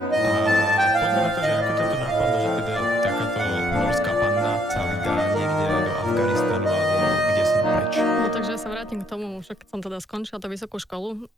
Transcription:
0.12 A2 D#5
0.46 F3 A3 C4 A5
0.78 A2 G5
0.95 F5
1.13 F3 A3 C4
1.43 A2 D#5
1.61 D5
1.77 F3 A3 C4 D#5
2.08 A2 F5
2.43 F3 A3 C4
2.75 A#2 D5
3.07 F3 A#3 D4 F5
3.39 F2 F#5
3.71 F3 A#3 D4 F5
3.87 D5
4.03 D5
4.07 A#2
4.36 F3 A#3 D4 F5
4.69 F2 F#5
5.02 F3 A#3 D4 F5
5.17 D#5
5.34 D#3 A#4
5.68 F#3 A#3 D#4 D5
5.85 D#5
6.01 A#2 A#4
6.16 B4
6.34 F#3 A#3 D#4
6.49 A#4
6.66 D#3 D#5
6.98 F#3 A#3 D#4
7.31 A#2
7.63 F#3 A#3 D#4
7.96 F#3 A#3 D#4 D#5

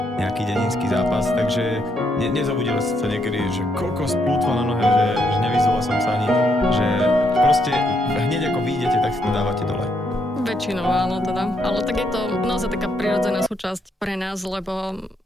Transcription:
Already playing: G#2 D#3 B3 B4 F#5 G#5
0.17 D#4
0.55 B2 A#4 F5
0.90 F#3 D#5
1.25 A#3 D#5
1.61 D#4
1.96 C#3 F4 C#5
2.33 G#3
2.67 B3 B4 F5
3.04 G#3
3.39 F#2
3.74 C#3 C#5
4.08 F3 D#5
4.26 F#5
4.44 A#3 G#5
4.80 G#2 B4 F#5
5.16 D#3 G#5
5.53 B3 F#5
5.89 D#4 F5
6.26 B2 A#4 D#5
6.62 F#3 C#5
6.99 D#4 D#5
7.36 F#4 F#5
7.72 C#3 F5 G#5
8.08 G#3 F5
8.45 F3 F5
8.85 G#4 F#5
9.22 G#2 B4 G#5
9.62 D#3
10.05 B3
10.46 D#4
10.84 B2 C#5 F#5
11.22 F#3
11.57 C#4 B4 D#5
11.94 B3 A#4 C#5
12.30 F#3 F#4 C#5
12.68 B3
13.03 F#3 D#5
13.07 B4
13.39 B3 C#5 E5

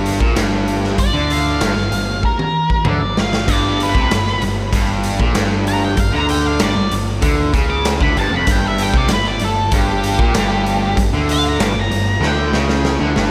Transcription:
Already playing: G1 G2
0.06 closed hi-hat
0.20 A#1 A#2, kick
0.35 G1 G2, snare, closed hi-hat
0.68 closed hi-hat
0.84 snare
0.98 G1 G2 D5, kick, closed hi-hat
1.13 D2 D3
1.30 F5, closed hi-hat
1.60 G1 G2, snare, closed hi-hat
1.76 G1 G2, snare
1.91 G1 G2, closed hi-hat
2.23 A#4, kick
2.39 high tom
2.70 kick
2.85 D2 D3 D5, mid tom
3.01 G1 G2
3.17 G1 G2 F5, snare
3.33 snare
3.48 G1 G2, kick, closed hi-hat, crash
3.52 D5
3.80 B4, closed hi-hat
3.94 C2 C3, kick, snare
4.11 G1 G2, snare, closed hi-hat
4.27 snare
4.42 G1 G2, closed hi-hat
4.72 G1 G2, kick, closed hi-hat
5.03 closed hi-hat
5.20 A#1 A#2, kick
5.35 G1 G2, snare, closed hi-hat
5.67 A#5, closed hi-hat
5.85 G5
5.97 G1 G2 F5, kick, closed hi-hat
6.13 D2 D3 A#5
6.29 G5, closed hi-hat
6.46 F5
6.59 G1 G2 D5, snare, closed hi-hat
6.75 G1 G2
6.91 G1 G2, closed hi-hat
7.21 D2 D3, kick, closed hi-hat
7.53 C#2 C#3, kick, closed hi-hat
7.70 D6
7.85 snare, closed hi-hat
8.00 D2 D3 B5, kick
8.16 G1 G2 A5, closed hi-hat
8.31 F1 F2
8.36 B5
8.47 G1 G2, kick, closed hi-hat
8.51 G5
8.68 E5
8.78 closed hi-hat
8.82 G5
8.94 C2 C3 D5, kick, snare
9.08 G1 G2, snare, closed hi-hat
9.13 B4
9.25 D5, snare
9.39 G1 G2, closed hi-hat
9.44 A4
9.71 G1 G2 G4, kick, closed hi-hat
10.04 closed hi-hat
10.19 A#1 A#2, kick
10.34 G1 G2, snare, closed hi-hat
10.66 closed hi-hat
10.97 G1 G2, kick, closed hi-hat
11.13 D2 D3
11.29 F5, closed hi-hat
11.49 A#5
11.59 G1 G2, snare, closed hi-hat
11.64 D6
11.74 G1 G2
11.80 A#5
11.89 G1 G2, closed hi-hat
12.21 D2 D3, snare
12.27 G5
12.52 C#2 C#3, snare
12.69 snare
12.85 snare
13.00 D2 D3
13.16 G1 G2, snare

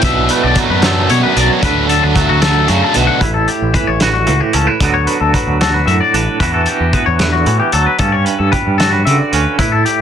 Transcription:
Already playing: E3
0.00 B1 B2 F#3 B3 D4, kick, closed hi-hat
0.04 E5
0.28 F#3 A3 B3 D4 B4, closed hi-hat
0.43 B1 D5
0.55 B2 F#3 B3 D4 B4, kick, closed hi-hat
0.70 F#2 B4
0.82 F#2 F#3 B3 D4 A4, snare, closed hi-hat
1.09 B2 F#3 B3 D4 C#5, closed hi-hat
1.23 B4
1.35 B1 F#3 B3 D4 D5, closed hi-hat
1.50 C#5
1.60 D2 D3 F#3 A3 D4 B4, kick, closed hi-hat
1.87 A3 D4 A4, closed hi-hat
1.91 F#3
2.03 D2 B4
2.13 D3 F#3 A3 D4 A4, kick, closed hi-hat
2.29 D2 F#4
2.40 D3 F#3 A3 D4 A4, snare, closed hi-hat
2.67 F#2 C#3 D3 F#3 A3 D4 F#4, closed hi-hat
2.82 A4
2.94 B1 B2 F#3 A3 D4 F#4, closed hi-hat
3.07 F#5
3.21 A1 A2 E4 B4, kick, closed hi-hat
3.34 A4
3.48 G4, closed hi-hat
3.62 A1
3.74 E3 B4, kick, closed hi-hat
3.87 A1 C#5
4.00 F#4 B4, snare, closed hi-hat
4.13 F#4
4.27 C#2 A2, closed hi-hat
4.40 G4
4.53 C#2 C#4 A4, closed hi-hat
4.67 E4 B4
4.80 D2 D3 F#3 B3 D4 F#4 A4, kick, closed hi-hat
4.94 C#5
5.07 B4, closed hi-hat
5.21 D2 A4
5.34 F#3 B4, kick, closed hi-hat
5.47 D2
5.61 F#4 A4, snare, closed hi-hat
5.74 B4
5.87 F#2 A2 E5, closed hi-hat
6.00 D5
6.14 A1 D4 B4, closed hi-hat
6.40 E2 E3 B3 D4 F#4 B4, kick, closed hi-hat
6.54 A4
6.66 G4, closed hi-hat
6.80 E2
6.93 B3 B4, kick, closed hi-hat
7.06 E2 C#5
7.19 D3 B4, snare, closed hi-hat
7.33 F#4
7.46 A2 E3, closed hi-hat
7.60 G4
7.72 D2 F#3 A4, closed hi-hat
7.86 B4
7.99 G2 C#4 A4, kick, closed hi-hat
8.12 C#5
8.25 B4, closed hi-hat
8.39 G2 A4
8.52 G3 B4, kick, closed hi-hat
8.67 G2
8.78 F#4 A4, snare, closed hi-hat
8.92 B4
9.05 C#3 D3 E5, closed hi-hat
9.19 D5
9.32 D2 C#4 B4, closed hi-hat
9.58 A2 E4 B4, kick, closed hi-hat
9.72 A4
9.85 G4, closed hi-hat

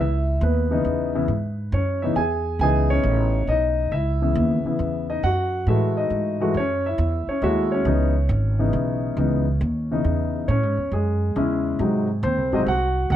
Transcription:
Already playing: C#2
0.01 E4 E5
0.41 D#2 B3 B4
0.71 C#3 E3 B3 D#4
0.84 E2
1.15 C#3 E3 B3 E4
1.28 G#2
1.72 F#2 C#4 C#5
2.02 C#3 E3 B3 D#4 E4 E5
2.16 E2 G#4 G#5
2.59 C#2 C#3 E3 B3 D#4 G#4 G#5
2.90 C#4 C#5
3.03 A1
3.47 B1 D#4 D#5
3.92 C#2 E4 E5
4.22 C#3 E3 B3 E4
4.35 D#2
4.64 C#3 E3 B3 E4, muted upright bass stroke
4.79 E2
5.10 D#4 D#5
5.23 F#2 F#4 F#5
5.67 A2 E3 G#3 A3 E4 F#4 E5
5.97 D#4 D#5
6.10 G#2
6.40 E3 G#3 A3 F#4
6.54 F#2 C#5
6.59 C#4
6.86 E4 E5
6.98 E2
7.27 C#4 C#5, muted upright bass stroke
7.42 D#2 G#3 A3 E4 F#4 E5
7.72 C#4 C#5
7.85 C#2 C#3 E3 B3 D#4
8.29 G#1
8.59 C#3 E3 B3 D#4
8.73 B1
9.17 C#2 C#3 E3 B3 D#4
9.61 D#2
9.91 C#3 E3 B3 D#4
10.04 E2
10.48 A2 C#4 C#5
10.63 G#2
10.77 E2
10.92 F#2 G#3 G#4
11.36 E2 C#3 G#3 C#4 E4
11.79 G#2 C3 F#3 G#3 D#4
12.23 D#2 C4 C5
12.37 C2
12.52 G#1 C3 F#3 G#3 C4 D#5
12.57 D#4
12.67 C2 F#4 F#5
13.10 C#2 F#5

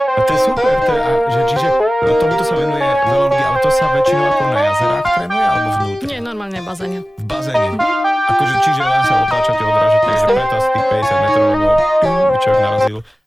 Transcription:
0.08 C5 G5
0.32 D#4
0.57 G4 C5 G5
0.82 D#4
0.94 A#4 F5
1.05 A#4 F5
1.32 F4
1.56 G4 C5 G5
1.80 A#4 F5
2.07 D#4
2.31 G4
2.56 D#4
2.80 C#5 G#5
3.06 F4
3.31 G4 C#5 G#5
3.55 C5 G5
3.82 C#4
4.06 F4 C#5 G#5
4.31 D#4
4.40 C5 G5
4.56 D#5 A#5
4.81 F4
5.05 G4 F5 C6
5.30 G5 D6
5.55 D#4
5.80 G4
6.06 D#4
6.56 F4
6.80 G4
7.30 D#4
7.54 G4 D#5 A#5
7.79 D#4 F5 C6
8.04 G5 D6
8.29 F4
8.54 G4
8.80 G5 D6
9.04 D#4
9.28 G4 D#5 A#5
9.53 D#4
10.03 F4
10.29 G4 C5 G5
10.78 C#4
11.02 F4 C#5 G#5
11.28 D#4
11.54 D#5 A#5
11.78 F4
12.03 G4 C#5 G#5
12.29 C5 G5
12.54 D#4
12.78 G4 C5 G5

